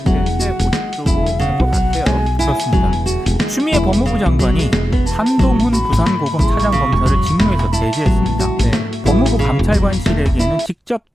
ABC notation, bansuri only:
X:1
M:4/4
L:1/8
Q:"Swing 16ths" 1/4=90
K:Emix
V:1 name="Bansuri"
f3 e f2 g g- | g z6 a- | a b2 c'3 b a- | a2 z4 z e |]